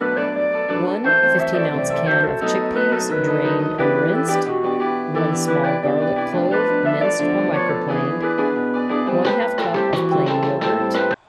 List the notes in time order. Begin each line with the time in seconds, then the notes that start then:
Already playing: B2 F#3 A3 D4
0.00 D4 A4 B4 D5
0.17 F#3 A3 D4 A4 B4 D5
0.36 G2 D5
0.52 A4 B4 D5
0.68 F#3 A3 D4 A4 B4 D5
0.85 A4 B4 D5
1.04 F#2 E3 A3 C4 F#4 A4 C5 E5
1.22 E3 A3 C4
1.37 F#4 A4 C5 E5
1.54 F#4 A4 C5 D5 E5
1.73 F#2 C3 E3 A3 C4
1.90 A4 C5 E5
2.05 F#4 A4 C5 E5
2.24 A4
2.41 B2 F#3 A3 D#4 A4 B4 D#5
2.74 D#4 A4 B4 D#5
2.91 F#3 A3 D#4 A4 B4 D#5
3.09 F#2 D#3 B4
3.27 A4 B4 D#5
3.43 F#3 A3 D#4 A4 B4 D#5
3.60 A4 B4 D#5
3.78 E3 B3 D4 E4 G4 B4 D5
4.11 E4 G4 A4 B4 D5
4.27 B3 D4 E4 G4 B4 D5
4.46 B2 F#4
4.64 B3 D4 G4 B4 D5
4.80 E4 G4 B4 D5
5.14 E3 E4 G4 A4 B4 D5
5.32 B3 D4 G4
5.48 E4 G4 B4 D5
5.64 E4 G4 B4 D5
5.83 C3 B3 D4 G4 D5
6.00 G4 B4 D5
6.16 E4 G4 B4 D5
6.33 F3 A3 D4 G4 B4 D5
6.51 B2 F4 A4 B4 D5
6.69 F3 A3 D4
6.85 F4 A4 B4 D5 E5
7.01 F4 A4 B4 D5
7.19 B2 D3 F3 A3 D4
7.37 A4 B4 D5
7.53 F4 A4 B4 C#5 D5
7.70 A4
7.88 E3 B3 D4 E4 G#4 B4 D5
8.21 E4 G#4 B4 D5
8.38 B3 D4 E4 G#4 B4 D5
8.57 B2
8.74 G#4 B4 D5
8.89 B3 D4 E4 G#4 B4 D5
9.06 G3 C4 E4 G#4 B4 D5
9.24 A2 A4 B4 E5 G5, kick, cross-stick, closed hi-hat
9.58 A4 C5 E5 G5, cross-stick, closed hi-hat
9.74 G3 C4 E4 G4 A4 C5 E5 G5, kick, closed hi-hat
9.93 E3 F#4, kick, cross-stick, closed hi-hat
10.11 G3 C4 E4 C5 E5 G5
10.26 A4 C5 E5 G5, cross-stick, closed hi-hat
10.43 kick, closed hi-hat
10.61 A2 A4 C5 E5 G5, kick, cross-stick, closed hi-hat
10.79 G3 C4 E4
10.94 A4 B4 C5 E5 G5, cross-stick, closed hi-hat
11.11 A4 C5, kick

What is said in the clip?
One 15 ounce can of chickpeas, drained and rinsed. One small garlic clove, minced or microplaned. One half cup of plain yogurt.